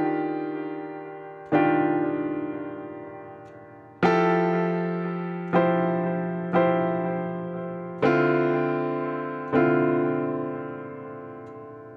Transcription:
\new Staff \with { instrumentName = "Grand piano" } { \time 4/4 \key f \major \tempo 4 = 60 <ees d' f' g'>4. <ees d' f' g'>2 r8 | <f e' g' a'>4. <f e' g' c''>4 <f e' g' c''>4. | <d c' e' f'>4. <d c' e' f'>2 r8 | }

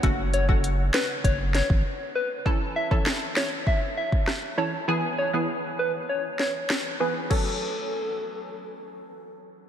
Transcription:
<<
  \new Staff \with { instrumentName = "Soft synth lead" } { \time 4/4 \key fis \minor \tempo 4 = 99 r8 cis''16 r8. b'16 r16 cis''16 r16 cis''16 r8. b'16 r16 | r8 e''16 r8. cis''16 r16 e''16 r16 e''16 r8. cis''16 r16 | r8 cis''16 r8. b'16 r16 cis''16 r16 cis''16 r8. b'16 r16 | a'2. r4 | }
  \new Staff \with { instrumentName = "Synth stab" } { \time 4/4 \key fis \minor <cis a fis'>8. <cis a fis'>16 r2. | <e cis' a'>8. <e cis' a'>16 r2 r8 <e cis' a'>16 r16 | <e b gis'>8. <e b gis'>16 r2 r8 <e b gis'>8 | <fis cis' a'>1 | }
  \new Staff \with { instrumentName = "Sub bass" } { \clef bass \time 4/4 \key fis \minor fis,,4. r8 fis,,8. gis,,16 r4 | r1 | r1 | r1 | }
  \new DrumStaff \with { instrumentName = "Drums" } \drummode { \time 4/4 <hh bd>8 hh16 bd16 hh8 <hh sn>8 <hh bd>8 <hh sn>16 bd16 r4 | bd8. bd16 sn8 sn8 bd8. bd16 <ss sn>4 | r4 r4 r8 sn8 <ss sn>4 | <cymc bd>4 r4 r4 r4 | }
>>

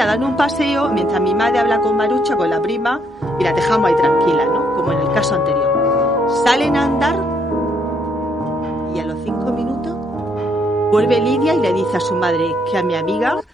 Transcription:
<<
  \new Staff \with { instrumentName = "Trumpet" } { \time 4/4 \key gis \minor \tempo 4 = 72 e'4 gis'2~ gis'8 r8 | ais'4. b'8 cis''4. ais'8 | e'4 dis'2 r4 | gis'4. ais'8 b'4. dis'8 | }
  \new Staff \with { instrumentName = "Grand piano" } { \time 4/4 \key gis \minor e,4 <gis cis' e'>2. | cis,4 <gis cis' e'>4 cis,4 <ais cis' e'>4 | dis,4 <gis b dis'>4 dis,4 <g ais dis'>4 | gis,4 <dis b dis'>2. | }
>>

